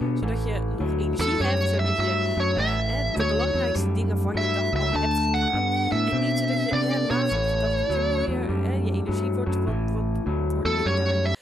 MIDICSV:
0, 0, Header, 1, 4, 480
1, 0, Start_track
1, 0, Tempo, 591133
1, 175, Time_signature, 4, 2, 24, 8
1, 9215, End_track
2, 0, Start_track
2, 0, Title_t, "Lead electric guitar"
2, 0, Program_c, 0, 29
2, 980, Note_on_c, 0, 69, 80
2, 1129, Note_off_c, 0, 69, 0
2, 1148, Note_on_c, 0, 73, 87
2, 1428, Note_off_c, 0, 73, 0
2, 1456, Note_on_c, 0, 76, 92
2, 1617, Note_off_c, 0, 76, 0
2, 1627, Note_on_c, 0, 76, 87
2, 1937, Note_off_c, 0, 76, 0
2, 1947, Note_on_c, 0, 73, 88
2, 2100, Note_on_c, 0, 76, 103
2, 2108, Note_off_c, 0, 73, 0
2, 2541, Note_off_c, 0, 76, 0
2, 2600, Note_on_c, 0, 73, 81
2, 3031, Note_off_c, 0, 73, 0
2, 3552, Note_on_c, 0, 76, 82
2, 3829, Note_off_c, 0, 76, 0
2, 3865, Note_on_c, 0, 76, 85
2, 4010, Note_off_c, 0, 76, 0
2, 4026, Note_on_c, 0, 81, 110
2, 4335, Note_on_c, 0, 78, 84
2, 4336, Note_off_c, 0, 81, 0
2, 4805, Note_off_c, 0, 78, 0
2, 4808, Note_on_c, 0, 76, 89
2, 5465, Note_on_c, 0, 74, 74
2, 5471, Note_off_c, 0, 76, 0
2, 5768, Note_off_c, 0, 74, 0
2, 5771, Note_on_c, 0, 73, 67
2, 6692, Note_off_c, 0, 73, 0
2, 8652, Note_on_c, 0, 69, 75
2, 8821, Note_on_c, 0, 73, 80
2, 8822, Note_off_c, 0, 69, 0
2, 9137, Note_off_c, 0, 73, 0
2, 9138, Note_on_c, 0, 76, 84
2, 9215, Note_off_c, 0, 76, 0
2, 9215, End_track
3, 0, Start_track
3, 0, Title_t, "Clean electric guitar"
3, 0, Program_c, 1, 27
3, 6, Note_on_c, 1, 50, 72
3, 11, Note_on_c, 1, 59, 80
3, 158, Note_off_c, 1, 50, 0
3, 160, Note_off_c, 1, 59, 0
3, 184, Note_on_c, 1, 45, 90
3, 185, Note_on_c, 1, 52, 99
3, 624, Note_off_c, 1, 45, 0
3, 625, Note_off_c, 1, 52, 0
3, 651, Note_on_c, 1, 45, 81
3, 654, Note_on_c, 1, 54, 92
3, 931, Note_off_c, 1, 45, 0
3, 932, Note_off_c, 1, 54, 0
3, 972, Note_on_c, 1, 45, 70
3, 973, Note_on_c, 1, 54, 70
3, 1120, Note_off_c, 1, 45, 0
3, 1120, Note_off_c, 1, 54, 0
3, 1131, Note_on_c, 1, 45, 84
3, 1136, Note_on_c, 1, 55, 84
3, 1576, Note_off_c, 1, 45, 0
3, 1579, Note_off_c, 1, 55, 0
3, 1607, Note_on_c, 1, 45, 83
3, 1613, Note_on_c, 1, 54, 86
3, 1888, Note_off_c, 1, 45, 0
3, 1890, Note_off_c, 1, 54, 0
3, 1922, Note_on_c, 1, 45, 69
3, 1927, Note_on_c, 1, 54, 78
3, 2068, Note_off_c, 1, 45, 0
3, 2076, Note_off_c, 1, 54, 0
3, 2078, Note_on_c, 1, 45, 81
3, 2086, Note_on_c, 1, 52, 89
3, 2529, Note_off_c, 1, 45, 0
3, 2533, Note_off_c, 1, 52, 0
3, 2560, Note_on_c, 1, 45, 77
3, 2564, Note_on_c, 1, 54, 85
3, 2844, Note_off_c, 1, 45, 0
3, 2845, Note_off_c, 1, 54, 0
3, 2867, Note_on_c, 1, 45, 62
3, 2869, Note_on_c, 1, 54, 80
3, 3025, Note_off_c, 1, 45, 0
3, 3026, Note_off_c, 1, 54, 0
3, 3042, Note_on_c, 1, 45, 75
3, 3047, Note_on_c, 1, 55, 94
3, 3490, Note_off_c, 1, 45, 0
3, 3493, Note_off_c, 1, 55, 0
3, 3525, Note_on_c, 1, 45, 72
3, 3529, Note_on_c, 1, 54, 80
3, 3805, Note_off_c, 1, 45, 0
3, 3807, Note_off_c, 1, 54, 0
3, 3838, Note_on_c, 1, 45, 65
3, 3842, Note_on_c, 1, 54, 78
3, 3990, Note_off_c, 1, 45, 0
3, 3992, Note_off_c, 1, 54, 0
3, 3999, Note_on_c, 1, 50, 75
3, 4001, Note_on_c, 1, 57, 90
3, 4449, Note_off_c, 1, 50, 0
3, 4450, Note_off_c, 1, 57, 0
3, 4487, Note_on_c, 1, 50, 83
3, 4495, Note_on_c, 1, 59, 91
3, 4766, Note_off_c, 1, 50, 0
3, 4770, Note_off_c, 1, 59, 0
3, 4794, Note_on_c, 1, 50, 72
3, 4799, Note_on_c, 1, 59, 76
3, 4948, Note_off_c, 1, 50, 0
3, 4951, Note_off_c, 1, 59, 0
3, 4965, Note_on_c, 1, 50, 77
3, 4971, Note_on_c, 1, 60, 86
3, 5412, Note_off_c, 1, 50, 0
3, 5415, Note_off_c, 1, 60, 0
3, 5448, Note_on_c, 1, 59, 88
3, 5450, Note_on_c, 1, 50, 76
3, 5727, Note_off_c, 1, 50, 0
3, 5727, Note_off_c, 1, 59, 0
3, 5763, Note_on_c, 1, 50, 70
3, 5766, Note_on_c, 1, 59, 80
3, 5913, Note_off_c, 1, 50, 0
3, 5914, Note_off_c, 1, 59, 0
3, 5937, Note_on_c, 1, 45, 85
3, 5938, Note_on_c, 1, 52, 88
3, 6378, Note_off_c, 1, 45, 0
3, 6379, Note_off_c, 1, 52, 0
3, 6411, Note_on_c, 1, 45, 78
3, 6414, Note_on_c, 1, 54, 90
3, 6689, Note_off_c, 1, 45, 0
3, 6690, Note_off_c, 1, 54, 0
3, 6721, Note_on_c, 1, 45, 62
3, 6724, Note_on_c, 1, 54, 70
3, 6872, Note_off_c, 1, 45, 0
3, 6874, Note_off_c, 1, 54, 0
3, 6887, Note_on_c, 1, 45, 79
3, 6887, Note_on_c, 1, 55, 93
3, 7334, Note_off_c, 1, 45, 0
3, 7334, Note_off_c, 1, 55, 0
3, 7364, Note_on_c, 1, 45, 75
3, 7371, Note_on_c, 1, 54, 75
3, 7646, Note_off_c, 1, 45, 0
3, 7649, Note_off_c, 1, 54, 0
3, 7684, Note_on_c, 1, 45, 80
3, 7686, Note_on_c, 1, 54, 92
3, 7835, Note_off_c, 1, 45, 0
3, 7836, Note_off_c, 1, 54, 0
3, 7853, Note_on_c, 1, 45, 79
3, 7858, Note_on_c, 1, 52, 91
3, 8298, Note_off_c, 1, 45, 0
3, 8301, Note_off_c, 1, 52, 0
3, 8331, Note_on_c, 1, 45, 86
3, 8337, Note_on_c, 1, 54, 98
3, 8611, Note_off_c, 1, 45, 0
3, 8614, Note_off_c, 1, 54, 0
3, 8647, Note_on_c, 1, 45, 77
3, 8649, Note_on_c, 1, 54, 74
3, 8795, Note_off_c, 1, 45, 0
3, 8799, Note_off_c, 1, 54, 0
3, 8805, Note_on_c, 1, 45, 72
3, 8809, Note_on_c, 1, 55, 84
3, 9215, Note_off_c, 1, 45, 0
3, 9215, Note_off_c, 1, 55, 0
3, 9215, End_track
4, 0, Start_track
4, 0, Title_t, "Fingered electric bass"
4, 0, Program_c, 2, 33
4, 7, Note_on_c, 2, 47, 85
4, 152, Note_off_c, 2, 47, 0
4, 179, Note_on_c, 2, 33, 91
4, 592, Note_off_c, 2, 33, 0
4, 650, Note_on_c, 2, 38, 81
4, 920, Note_off_c, 2, 38, 0
4, 964, Note_on_c, 2, 40, 82
4, 1110, Note_off_c, 2, 40, 0
4, 1137, Note_on_c, 2, 42, 91
4, 1550, Note_off_c, 2, 42, 0
4, 1610, Note_on_c, 2, 43, 87
4, 1879, Note_off_c, 2, 43, 0
4, 1921, Note_on_c, 2, 42, 79
4, 2068, Note_off_c, 2, 42, 0
4, 2085, Note_on_c, 2, 33, 92
4, 2502, Note_off_c, 2, 33, 0
4, 2571, Note_on_c, 2, 38, 84
4, 2839, Note_off_c, 2, 38, 0
4, 2876, Note_on_c, 2, 40, 82
4, 3024, Note_off_c, 2, 40, 0
4, 3049, Note_on_c, 2, 42, 87
4, 3464, Note_off_c, 2, 42, 0
4, 3528, Note_on_c, 2, 43, 79
4, 3796, Note_off_c, 2, 43, 0
4, 3837, Note_on_c, 2, 37, 82
4, 3984, Note_off_c, 2, 37, 0
4, 4011, Note_on_c, 2, 38, 90
4, 4425, Note_off_c, 2, 38, 0
4, 4494, Note_on_c, 2, 43, 80
4, 4759, Note_off_c, 2, 43, 0
4, 4806, Note_on_c, 2, 45, 80
4, 4949, Note_off_c, 2, 45, 0
4, 4972, Note_on_c, 2, 47, 85
4, 5385, Note_off_c, 2, 47, 0
4, 5457, Note_on_c, 2, 48, 86
4, 5721, Note_off_c, 2, 48, 0
4, 5767, Note_on_c, 2, 47, 83
4, 5910, Note_off_c, 2, 47, 0
4, 5939, Note_on_c, 2, 33, 92
4, 6350, Note_off_c, 2, 33, 0
4, 6409, Note_on_c, 2, 38, 80
4, 6677, Note_off_c, 2, 38, 0
4, 6721, Note_on_c, 2, 40, 89
4, 6867, Note_off_c, 2, 40, 0
4, 6895, Note_on_c, 2, 42, 89
4, 7308, Note_off_c, 2, 42, 0
4, 7378, Note_on_c, 2, 43, 84
4, 7643, Note_off_c, 2, 43, 0
4, 7687, Note_on_c, 2, 42, 84
4, 7831, Note_off_c, 2, 42, 0
4, 7854, Note_on_c, 2, 33, 92
4, 8269, Note_off_c, 2, 33, 0
4, 8334, Note_on_c, 2, 38, 81
4, 8602, Note_off_c, 2, 38, 0
4, 8645, Note_on_c, 2, 40, 82
4, 8791, Note_off_c, 2, 40, 0
4, 8815, Note_on_c, 2, 42, 95
4, 9215, Note_off_c, 2, 42, 0
4, 9215, End_track
0, 0, End_of_file